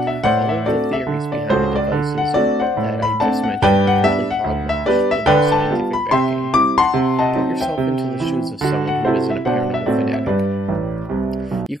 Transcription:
Already playing: B2 D4
0.07 E5
0.23 A2 C5 D5 F#5
0.49 E5
0.66 A3 C4 D4 F#4 A4 D5
0.93 E5
1.07 D3
1.32 D5
1.50 C#2 C#3 F#4 A4 C5
1.76 D5
1.92 D3
2.18 F#5
2.34 A3 C4 D4 F#4 A4 D5
2.60 C5 D5 F#5
2.77 A2
3.02 B5
3.20 A3 C4 D4 D5 F#5 A5
3.44 F#5
3.62 G2 B4 D5 G5
3.87 F#5
4.03 G3 B3 D4 E5
4.31 F#5
4.44 D2
4.69 E5
4.86 G3 B3 D4 G4 B4 D5
5.11 E5
5.26 D3 B4 D5 G5
5.52 A5
5.71 G3 B3 F4
5.93 B5
6.11 C3 E5 G5 C6
6.54 G3 C4 E4 D6
6.78 F#5 A5 C6
6.94 C3
7.19 D#5 F#5 A5
7.35 F#3 C4 D#4
7.61 C5 E5 G5
7.78 C3
8.20 E3 C4 E4
8.61 D3 F#4
8.87 F#5
9.05 C3 E4 F#4 A4 C5
9.30 E5
9.45 B2 D4 C5 D5 F#5
9.74 E5
9.86 A2 C4 F#4 A4 D5
10.13 E5
10.26 G2 G4 B4 D5
10.68 A1 A2
11.09 C2 C3
11.51 B1 B2

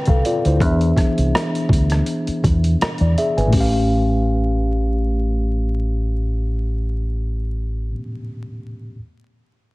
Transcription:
Already playing: D3 C4 B4 G5
0.06 C2 F5, kick, closed hi-hat
0.10 A4
0.25 F4 D5, closed hi-hat
0.45 D2 E4 C5, closed hi-hat
0.59 E2 E3 B3 D4, kick, closed hi-hat
0.64 G#4 E5
0.81 closed hi-hat
0.96 kick, cross-stick, closed hi-hat
1.18 C2, closed hi-hat
1.35 cross-stick, closed hi-hat
1.55 closed hi-hat
1.69 D2, kick, closed hi-hat
1.90 cross-stick, closed hi-hat
2.06 closed hi-hat
2.27 muted fingered electric bass stroke, closed hi-hat
2.44 E2, kick, closed hi-hat
2.64 closed hi-hat
2.81 muted fingered electric bass stroke, cross-stick, closed hi-hat
2.98 E2 D5, closed hi-hat
3.18 G#4 E5, closed hi-hat
3.37 G#1 B4 G#5, closed hi-hat
3.47 A2 A3
3.53 A1 C#4, kick, open hi-hat
3.57 G4 F5

